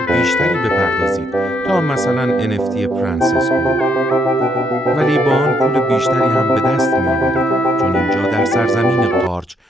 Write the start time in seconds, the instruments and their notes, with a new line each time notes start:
0.07 bassoon F2, clarinet C4, french horn A4, oboe B4
0.39 bassoon F2, clarinet C4
0.54 oboe A4
0.69 bassoon G2, clarinet C4, french horn G4, oboe A4
1.01 bassoon G2, clarinet C4
1.32 bassoon G2, clarinet C4, oboe G4, french horn B4
1.63 bassoon G2, clarinet C4
1.80 french horn A4
1.94 bassoon G2, clarinet B3, french horn B4
2.26 bassoon G2, clarinet B3
2.44 french horn C5
2.57 bassoon G2, clarinet B3, french horn B4
2.89 bassoon G2, clarinet B3
3.05 french horn G4
3.20 bassoon C3, french horn E4, clarinet E4, oboe G5, flute G5
3.35 bassoon C3, french horn E4, flute G5
3.50 bassoon C3, french horn C4, flute E5
3.65 bassoon C3, french horn E4, clarinet F4, flute G5
3.80 bassoon C3, french horn E4, clarinet G4, oboe C5, flute G5
3.95 bassoon C3, french horn C4, flute E5
4.10 bassoon C3, french horn E4, oboe E5, flute G5
4.25 bassoon C3, french horn E4, flute G5
4.39 bassoon B2, french horn D4, clarinet B4, flute G5
4.54 bassoon B2, french horn D4, flute G5
4.70 bassoon B2, french horn B3, flute F5
4.85 bassoon B2, french horn D4, clarinet C5, flute G5
5.00 bassoon B2, french horn D4, clarinet A4, oboe D5, flute G5
5.14 bassoon B2, french horn B3, flute F5
5.29 bassoon B2, french horn D4, oboe F5, flute G5
5.44 bassoon B2, french horn D4, flute G5
5.59 bassoon C3, french horn C4, clarinet G4, oboe E5, flute G5
5.73 bassoon C3, french horn C4, flute G5
5.89 bassoon C3, french horn G3, flute E5
6.05 bassoon C3, french horn C4, clarinet F4, flute G5
6.20 bassoon C3, french horn C4, clarinet E4, flute G5
6.34 bassoon C3, french horn G3, flute E5
6.49 bassoon C3, french horn C4, flute G5
6.64 bassoon C3, french horn C4, flute G5
6.77 bassoon C3, french horn C4, oboe G5, flute G5
6.92 bassoon C3, french horn C4, flute G5
7.06 bassoon C3, french horn G3, flute E5
7.21 bassoon C3, french horn C4, flute G5
7.35 bassoon C3, french horn C4, oboe E5, flute G5
7.50 bassoon C3, french horn G3, flute E5
7.64 bassoon C3, french horn C4, flute G5
7.79 bassoon C3, french horn C4, flute G5
7.93 bassoon G2, french horn B3, clarinet D4, oboe B4, flute G5
8.08 bassoon G2, french horn B3, flute G5
8.23 bassoon G2, french horn G3, flute D5
8.36 bassoon G2, french horn B3, clarinet E4, flute G5
8.51 bassoon G2, french horn B3, clarinet F4, oboe D5, flute G5
8.67 bassoon G2, french horn G3, flute D5
8.83 bassoon G2, french horn B3, flute G5
8.97 bassoon G2, french horn B3, flute G5
9.11 bassoon F#2, french horn C4, clarinet F#4, oboe A4, flute D5